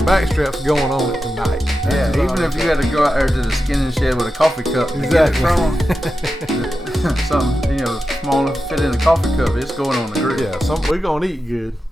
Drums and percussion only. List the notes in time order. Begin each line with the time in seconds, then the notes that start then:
0.00 closed hi-hat
0.08 closed hi-hat, tambourine
0.22 tambourine
0.30 kick, closed hi-hat, tambourine
0.45 closed hi-hat, tambourine
0.53 closed hi-hat, tambourine, high bongo
0.69 closed hi-hat, tambourine
0.76 clap, tambourine
0.92 closed hi-hat, tambourine
0.99 closed hi-hat, tambourine
1.14 cross-stick, tambourine
1.22 cross-stick, closed hi-hat, tambourine
1.37 tambourine
1.45 kick, closed hi-hat, tambourine
1.60 closed hi-hat, tambourine
1.68 clap, tambourine
1.83 closed hi-hat, tambourine
1.91 closed hi-hat, tambourine
2.07 tambourine
2.14 kick, closed hi-hat, tambourine
2.29 closed hi-hat, tambourine
2.37 closed hi-hat, tambourine, high bongo
2.51 closed hi-hat, tambourine
2.59 clap, tambourine
2.74 closed hi-hat, tambourine
2.82 kick, clap, closed hi-hat, tambourine
2.98 cross-stick, tambourine
3.05 cross-stick, closed hi-hat, tambourine
3.20 closed hi-hat, tambourine
3.28 kick, closed hi-hat, tambourine
3.43 closed hi-hat, tambourine
3.51 clap, tambourine
3.66 closed hi-hat, tambourine
3.74 closed hi-hat, tambourine
3.89 tambourine
3.97 kick, closed hi-hat, tambourine
4.11 closed hi-hat, tambourine
4.20 closed hi-hat, tambourine, high bongo
4.34 closed hi-hat, tambourine
4.42 clap, tambourine
4.58 closed hi-hat, tambourine
4.66 closed hi-hat, tambourine
4.80 cross-stick, tambourine
4.88 cross-stick, closed hi-hat, tambourine
5.04 tambourine
5.11 kick, closed hi-hat, tambourine
5.26 closed hi-hat, tambourine
5.34 clap, tambourine
5.49 closed hi-hat, tambourine
5.57 closed hi-hat, tambourine
5.73 tambourine
5.80 kick, closed hi-hat, tambourine
5.94 closed hi-hat, tambourine
6.03 closed hi-hat, tambourine, high bongo
6.18 closed hi-hat, tambourine
6.25 clap, tambourine
6.41 closed hi-hat, tambourine
6.48 clap, closed hi-hat, tambourine
6.64 cross-stick, tambourine
6.72 cross-stick, closed hi-hat, tambourine
6.86 closed hi-hat, tambourine
6.95 kick, closed hi-hat, tambourine
7.10 closed hi-hat, tambourine
7.17 clap, tambourine
7.32 closed hi-hat, tambourine
7.40 closed hi-hat, tambourine
7.56 tambourine
7.63 kick, closed hi-hat, tambourine
7.78 closed hi-hat, tambourine
7.86 closed hi-hat, tambourine, high bongo
8.01 closed hi-hat, tambourine
8.09 clap, tambourine
8.24 closed hi-hat, tambourine
8.32 closed hi-hat, tambourine
8.47 cross-stick, tambourine
8.55 cross-stick, closed hi-hat, tambourine
8.71 tambourine
8.77 kick, closed hi-hat, tambourine
8.92 closed hi-hat, tambourine
9.01 clap, tambourine
9.16 closed hi-hat, tambourine
9.24 closed hi-hat, tambourine
9.38 tambourine
9.47 kick, closed hi-hat, tambourine
9.62 closed hi-hat, tambourine
9.69 closed hi-hat, tambourine, high bongo
9.85 closed hi-hat, tambourine
9.92 clap, tambourine
10.07 closed hi-hat, tambourine
10.15 clap, closed hi-hat, tambourine
10.30 cross-stick, tambourine
10.38 cross-stick, closed hi-hat, tambourine
10.53 closed hi-hat, tambourine
10.61 kick, closed hi-hat, tambourine
10.76 closed hi-hat, tambourine
10.83 cross-stick, clap, tambourine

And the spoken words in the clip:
Backstrap's going on it tonight. That's yeah, even if you had to go out there to the skinning shed with a coffee cup exactly. get it from them, something you know small enough to fit in a coffee cup, it's going on the grill. Yeah, some we're gonna eat good.